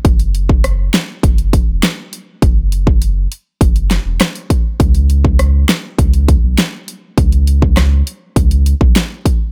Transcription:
<<
  \new Staff \with { instrumentName = "Sub bass" } { \clef bass \time 4/4 \key cis \minor \tempo 4 = 101 fis,,4. r8 fis,,8. e,,16 r4 | fis,,4. r8 fis,,8. e,,16 r4 | cis,4. r8 cis,8. b,,16 r4 | cis,4. r8 cis,8. b,,16 r4 | }
  \new DrumStaff \with { instrumentName = "Drums" } \drummode { \time 4/4 <hh bd>16 hh16 hh16 bd16 <hh ss>8 <hh sn>8 <hh bd>16 hh16 <hh bd>8 <hh sn>8 hh8 | <hh bd>8 hh16 bd16 hh8 hh8 <hh bd>16 hh16 <hh sn>8 <hh ss sn>16 hh16 <hh bd>8 | <hh bd>16 hh16 hh16 bd16 <hh ss>8 <hh sn>8 <hh bd>16 hh16 <hh bd>8 <hh sn>8 hh8 | <hh bd>16 hh16 hh16 bd16 <hh ss sn>8 hh8 <hh bd>16 hh16 hh16 bd16 <hh sn>8 <hh bd>8 | }
>>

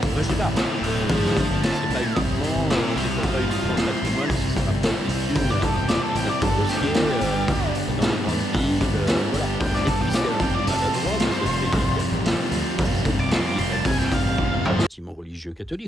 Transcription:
<<
  \new Staff \with { instrumentName = "Lead electric guitar" } { \time 4/4 \key g \mixolydian \tempo 4 = 113 << { r4 <e'' g''>8 <e'' g''>8 <f'' a''>8 <f'' a''>8 a''4 | r4 <e'' g''>8 <e'' g''>8 <c'' a''>8 <c'' a''>8 c'''4 | r2 g''16 d''16 a'16 g''16 d''16 a'16 g''16 d''16 | a'8 g'2 r4. |
r2 g''16 d''16 a'16 g''16 d''16 a'16 g''16 d''16 | a'8 c''2 r4. | r8. d'''16 c'''16 d'''16 c'''16 a''16 gis''16 g''16 f''4. | } \\ { r1 | r1 | r1 | r1 |
r1 | r1 | r2. r8 c''8 | } >> }
  \new Staff \with { instrumentName = "Distorted electric guitar" } { \time 4/4 \key g \mixolydian <d, a, d a e'>8 <d a e'>8 <a, d a e'>8 <d a e'>8 <d, a, d a e'>4 <a, d a e'>8 <d a e'>8 | <c g c' e' g' c''>8 <c' e' g' c''>8 <c' e' g' c''>8 <c' e' g' c''>8 <c g c' e' g' c''>4 <c' e' g' c''>8 <c' e' g' c''>8 | <c g c' e' g' c''>8 <c' e' g' c''>8 <c' e' g' c''>8 <c' e' g' c''>8 <c g c' e' g' c''>4 <c' e' g' c''>8 <c' e' g' c''>8 | <g, d g b d' g'>8 <g b d' g'>8 <g b d' g'>8 <g b d' g'>8 <g, d g b d' g'>4 <g b d' g'>8 <g b d' g'>8 |
<g, d g b d' g'>8 <g b d' g'>8 <g b d' g'>8 <g b d' g'>8 <g, d g b d' g'>4 <g b d' g'>8 <f, c f g c' f'>8 | <f, c f g c' f'>8 <f g c' f'>8 <f g c' f'>8 <f g c' f'>8 <f, c f g c' f'>4 <f g c' f'>8 <f g c' f'>8 | <f, c f g c' f'>8 <f g c' f'>8 <f g c' f'>8 <f g c' f'>8 <f, c f g c' f'>4 <f g c' f'>8 <f g c' f'>8 | }
  \new Staff \with { instrumentName = "Overdriven electric guitar" } { \time 4/4 \key g \mixolydian <d, a, d a e'>8 <d a e'>8 <a, d a e'>8 <d a e'>8 <d, a, d a e'>4 <a, d a e'>8 <d a e'>8 | <c g c' e' g' c''>8 <c' e' g' c''>8 <c' e' g' c''>8 <c' e' g' c''>8 <c g c' e' g' c''>4 <c' e' g' c''>8 <c' e' g' c''>8 | <c g c' e' g' c''>8 <c' e' g' c''>8 <c' e' g' c''>8 <c' e' g' c''>8 <c g c' e' g' c''>4 <c' e' g' c''>8 <c' e' g' c''>8 | <g, d g b d' g'>8 <g b d' g'>8 <g b d' g'>8 <g b d' g'>8 <g, d g b d' g'>4 <g b d' g'>8 <g b d' g'>8 |
<g, d g b d' g'>8 <g b d' g'>8 <g b d' g'>8 <g b d' g'>8 <g, d g b d' g'>4 <g b d' g'>8 <f, c f g c' f'>8 | <f, c f g c' f'>8 <f g c' f'>8 <f g c' f'>8 <f g c' f'>8 <f, c f g c' f'>4 <f g c' f'>8 <f g c' f'>8 | <f, c f g c' f'>8 <f g c' f'>8 <f g c' f'>8 <f g c' f'>8 <f, c f g c' f'>4 <f g c' f'>8 <f g c' f'>8 | }
  \new Staff \with { instrumentName = "Picked electric bass" } { \clef bass \time 4/4 \key g \mixolydian d,,8 r16 a,,8 r16 d,,8 a,,8 r16 g,,8 r16 c,16 r16 | c,8 r16 g,,8 r16 c,8 g,,8 r16 e,,8 r16 a,,16 r16 | c,8 r16 g,,8 r16 c,8 g,,8 r16 e,,8 r16 a,,16 r16 | g,,8 r16 d,8 r16 g,,8 d,8 r16 b,,8 r16 e,16 r16 |
g,,8 r16 d,8 r16 g,,8 d,8 r16 b,,8 r16 f,,16 r16 | f,,8 r16 c,8 r16 f,,8 c,8 r16 a,,8 r16 d,16 r16 | f,,8 r16 c,8 r16 f,,8 c,8 r16 a,,16 e,,8 d,,8 | }
  \new DrumStaff \with { instrumentName = "Drums" } \drummode { \time 4/4 <hho bd>8 <hho bd>8 <hho sn>8 hho8 <hho bd>16 sn16 <hho bd>8 <hho sn>8 hho8 | <hho bd>8 hho8 <hho sn>8 hho8 <hho bd>8 hho8 <hho sn>8 hho8 | <hho bd>8 <hho bd>8 <hho sn>8 hho8 <hho bd>8 <hho bd>8 <hho sn>8 hho8 | <hho bd>8 <hho sn>8 <hho sn>8 hho8 <hho bd>8 hho8 <hho sn>8 hho8 |
<hho bd>8 <hho bd>8 <hho sn>8 hho8 <hho bd>16 sn16 <hho bd>8 <hho sn>8 <hho bd>8 | hho8 hho8 <hho sn>8 hho8 <hho bd>8 hho8 <hho sn>8 hho8 | <hho bd>8 <hho bd>8 <hho sn>8 hho8 <hho bd>16 sn16 <hho bd>8 bd8 toml16 sn16 | }
>>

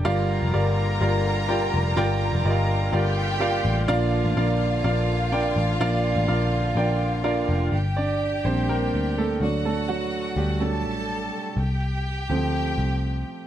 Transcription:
<<
  \new Staff \with { instrumentName = "Violin section" } { \time 4/4 \key g \minor \tempo 4 = 125 <bes' bes''>1~ | <bes' bes''>2 <g' g''>2 | <f' f''>1~ | <f' f''>1 |
<g' g''>2.~ <g' g''>8 <fis' fis''>8~ | <fis' fis''>2 <a' a''>2 | <g' g''>1 | }
  \new Staff \with { instrumentName = "Grand piano" } { \time 4/4 \key g \minor <f' g' bes' d'' f''>8 r8 <f' g' bes' d'' f''>8 r8 <f' g' bes' d'' f''>8 r8 <f' g' bes' d'' g''>8 r8 | <f' g' bes' d'' g''>8 r8 <f' g' bes' d'' ees'' f''>8 r8 <f' g' bes' d'' f''>8 r8 <f' g' bes' d'' f''>8 r8 | <d' f' bes' d'' f''>8 r8 <d' f' bes' d'' f''>8 r8 <d' f' bes' d'' f''>8 r8 <d' f' bes' d'' g''>8 r8 | <d' f' bes' d'' f''>8 r8 <d' f' bes' d'' f''>8 r8 <d' f' bes' d'' g''>8 r8 <d' f' bes' d'' f''>8 r8 |
r8 <d' d''>4 <c' c''>8 <bes bes'>4 <a a'>4 | <a a'>8 <fis fis'>4 <g g'>8 a'4. r8 | r1 | }
  \new Staff \with { instrumentName = "Grand piano" } { \clef bass \time 4/4 \key g \minor g,4. r2 r8 | g,4. r2 r8 | bes,4. r2 r8 | bes,4. r2 r8 |
r4. <g bes d'>4. r8 <fis a d'>8~ | <fis a d'>4 r4 <fis a d'>8 r4. | r4. <f a c'>2~ <f a c'>8 | }
  \new Staff \with { instrumentName = "Accordion" } { \clef bass \time 4/4 \key g \minor << { <d f'>1~ | <d f'>1~ | <d f'>1~ | <d f'>1 |
r1 | r1 | r1 | } \\ { <g bes>1~ | <g bes>1 | <f bes>1~ | <f bes>1 |
r1 | r1 | r1 | } >> }
  \new Staff \with { instrumentName = "Picked electric bass" } { \clef bass \time 4/4 \key g \minor g,,8. f,,16 g,,4 g,,4. f,,8 | g,,8. f,,16 g,,4 g,,4. a,,8 | bes,,8. a,,16 bes,,4 bes,,4. a,,8 | bes,,8. a,,16 bes,,4 bes,,4. f,,8 |
g,,4. bes,,4 d,4 d,8~ | d,4. d,4 a,,4 r8 | c,4. d,4 c,4 r8 | }
>>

